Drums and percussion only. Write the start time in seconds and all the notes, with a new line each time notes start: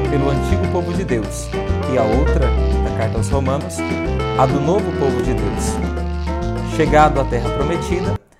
0.05 high bongo, high conga, high timbale, long guiro, claves, maracas
0.20 high bongo, high conga, maracas
0.34 high bongo, high conga, high timbale, short guiro, maracas
0.49 high bongo, high timbale, short guiro, maracas
0.63 high bongo, high conga, low conga, high timbale, long guiro, claves, maracas
0.80 high conga, maracas
0.93 high bongo, low bongo, high conga, high timbale, low timbale, short guiro, maracas
1.08 high bongo, high conga, high timbale, short guiro, claves, maracas
1.22 high bongo, high conga, high timbale, long guiro, maracas
1.39 high bongo, high conga, maracas
1.52 high bongo, high conga, high timbale, short guiro, claves, maracas
1.67 high bongo, high conga, high timbale, short guiro, maracas
1.83 high bongo, high conga, long guiro, maracas
1.98 high conga, maracas
2.12 high bongo, low bongo, high conga, high timbale, low timbale, short guiro, claves, maracas
2.27 high bongo, high conga, short guiro, maracas
2.42 high bongo, high conga, high timbale, long guiro, claves, maracas
2.58 high bongo, high conga, maracas
2.71 high bongo, high conga, high timbale, short guiro, maracas
2.86 high bongo, high timbale, short guiro, maracas
3.01 high bongo, high conga, low conga, high timbale, long guiro, claves, maracas
3.17 high conga, low conga, maracas
3.31 high bongo, low bongo, high conga, high timbale, low timbale, short guiro, maracas
3.46 high bongo, high conga, high timbale, short guiro, claves, maracas
3.61 high bongo, high conga, high timbale, long guiro, maracas
3.76 high bongo, high conga, maracas
3.90 high bongo, high conga, high timbale, short guiro, claves, maracas
4.04 high bongo, high conga, high timbale, short guiro, maracas
4.20 high bongo, high conga, long guiro, maracas
4.35 high conga, maracas
4.49 high bongo, low bongo, high conga, high timbale, low timbale, short guiro, claves, maracas
4.64 high bongo, high conga, short guiro, maracas
4.79 high bongo, high conga, high timbale, long guiro, claves, maracas
4.95 high conga, maracas
5.08 high conga, high timbale, short guiro, maracas
5.18 high bongo, high timbale
5.23 short guiro, maracas
5.28 low bongo, high timbale
5.37 low bongo, high conga, low conga, low timbale, long guiro, claves, maracas
5.47 low timbale
5.53 high conga, maracas
5.57 low bongo, low timbale
5.67 low bongo, high conga, low timbale, short guiro, maracas
5.77 low bongo, low timbale
5.82 high conga, short guiro, claves, maracas
5.86 low bongo, low timbale
5.97 cowbell, high conga, long guiro, maracas
6.12 high conga, maracas
6.26 cowbell, high conga, low agogo, short guiro, claves, maracas
6.42 high conga, short guiro, maracas
6.56 cowbell, high conga, low agogo, long guiro, maracas
6.71 high conga, maracas
6.85 cowbell, high conga, low timbale, low agogo, short guiro, claves, maracas
7.01 cowbell, high conga, short guiro, maracas
7.15 cowbell, high conga, low agogo, long guiro, claves, maracas
7.30 high conga, maracas
7.45 cowbell, high conga, low agogo, short guiro, maracas
7.60 cowbell, low agogo, short guiro, maracas
7.74 cowbell, high conga, low conga, low agogo, long guiro, claves, maracas
7.89 high conga, maracas
8.04 cowbell, high conga, low timbale, low agogo, short guiro, maracas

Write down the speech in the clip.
pelo antigo povo de Deus, e a outra, da carta aos Romanos, a do novo povo de Deus. Chegado à terra prometida,